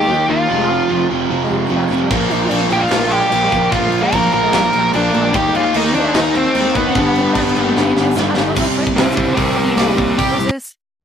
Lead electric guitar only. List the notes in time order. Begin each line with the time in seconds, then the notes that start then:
Already playing: G4 G5
0.29 F4 F5
2.72 G4 G5
2.81 F4 F5
3.11 G4 G5
3.71 F4 F5
4.03 A#4 A#5
4.33 A#4 A#5
4.94 D4 D5
5.35 G4 G5
5.56 F4 F5
5.76 D#4 D#5
5.94 D4 D5
6.15 D#4 D#5
6.35 C4 C5
6.76 B3 B4
8.96 E4 C5
9.15 E4 C5
9.35 G4 A#4
9.56 G4 A#4
9.76 A#3 G4
9.97 A#3 G4
10.18 G4